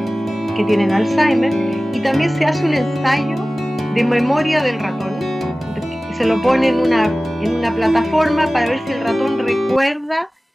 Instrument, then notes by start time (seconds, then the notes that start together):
steel-string acoustic guitar
Already playing: A2 G3 E4
0.07 C#4
0.27 E4
0.48 A2
0.69 C#4
0.89 E4
1.11 C#4
1.31 E4
1.51 G3
1.73 C#4
1.93 E4
2.14 D3
2.35 C#4
2.55 F#4
2.76 C#4
2.96 F#4
3.17 A3
3.37 C#4
3.58 F#4
3.78 D3
3.99 C#4
4.19 F#4
4.39 C#4
4.59 F#4
4.80 A3
5.00 C#4
5.21 F#4
5.41 E2
5.61 D4
5.82 E4
6.02 D4
6.23 E4
6.44 G3
6.64 D4
6.85 E4
7.04 E2
7.25 D4
7.45 E4
7.65 D4
7.85 E4
8.05 G3
8.25 D4
8.46 E4
8.66 A2
8.87 C#4
9.07 G4
9.27 C#4
9.48 G4
9.69 G3